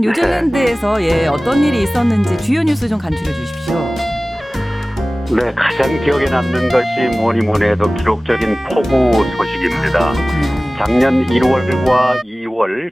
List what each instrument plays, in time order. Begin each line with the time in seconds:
0.23 upright bass A#1, ride
0.52 grand piano F3 A#3 D#4 G#4 C#5, soprano saxophone G4
0.67 upright bass C#2, soprano saxophone G#4, hi-hat pedal, ride
0.95 ride
1.09 upright bass D#2, grand piano C3 G3 F4 A#4 D#5, hi-hat pedal, ride
1.13 soprano saxophone C#5
1.32 soprano saxophone C5
1.38 soprano saxophone C#5, ride
1.51 upright bass F2, grand piano F3 A#3 D#4 G#4 C#5, snare, ride
1.81 soprano saxophone A#4, kick
1.95 upright bass G2, hi-hat pedal, ride
1.99 soprano saxophone G#4
2.24 grand piano G3 C4 F4 A#4 D#5, ride
2.37 upright bass G#2, hi-hat pedal, ride
2.67 snare, ride
2.81 upright bass F2, ride
3.10 soprano saxophone A#4, kick
3.24 upright bass D#2, soprano saxophone C#5, hi-hat pedal, ride
3.53 ride
3.67 upright bass C#2, grand piano F3 A#3 D#4 G#4 C#5, soprano saxophone F5, hi-hat pedal, ride
3.96 soprano saxophone F5, snare, ride
4.11 upright bass A#1
4.40 soprano saxophone C#5, muted upright bass stroke
4.54 upright bass G#1, soprano saxophone A#4, hi-hat pedal, ride
4.82 ride
4.96 upright bass C#2, grand piano G#3 C#4 G4 C5 F5, ride
5.26 snare
5.40 upright bass A#1, ride
5.69 soprano saxophone A#4, snare
5.83 upright bass D#2, grand piano G3 A#3 D#4 F4 A#4, hi-hat pedal, ride
6.12 soprano saxophone D#5, snare, ride
6.25 upright bass F2, soprano saxophone C#5, hi-hat pedal, ride
6.41 snare
6.54 soprano saxophone D#5, snare, ride
6.68 upright bass A#2, soprano saxophone F5, ride
6.97 grand piano F3 G#3 C#4 D#4 G#4
7.11 upright bass G2, hi-hat pedal, ride
7.41 ride
7.54 upright bass F2, hi-hat pedal, ride
7.84 grand piano G3 A#3 D#4 F4 G4, ride
7.98 upright bass D#2, ride
8.30 soprano saxophone G4
8.41 upright bass C#2, hi-hat pedal, ride
8.69 grand piano G3 A#3 D#4 F4 A#4, muted upright bass stroke, ride
8.84 upright bass C2, hi-hat pedal, ride
8.89 soprano saxophone G#4
9.11 grand piano F3 G#3 C#4 D#4 G#4, snare, ride
9.18 soprano saxophone A#4
9.27 upright bass A#1
9.70 upright bass C2, hi-hat pedal
9.85 snare
9.98 grand piano G3 A#3 D#4 F4 A#4, snare
10.13 upright bass C#2, soprano saxophone G4, snare
10.27 snare
10.42 soprano saxophone G#4, snare
10.57 upright bass D#2, kick, crash
10.85 soprano saxophone G#4, kick, ride
11.00 upright bass F2, hi-hat pedal
11.28 grand piano D#3 G#3 C#4 F#4 A#4, soprano saxophone A#4, ride
11.43 upright bass F#2, soprano saxophone C#5, hi-hat pedal, ride
11.70 grand piano D#3 G#3 C#4 F#4 A#4, ride
11.86 upright bass A#2, soprano saxophone D#5, ride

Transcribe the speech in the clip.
네. 뉴질랜드에서 네. 예, 어떤 일이 있었는지 주요 뉴스 좀 간추려 주십시오. 네, 가장 기억에 남는 것이 뭐니 뭐니 해도 기록적인 폭우 소식입니다. 아, 그렇군요. 작년 1월과 2월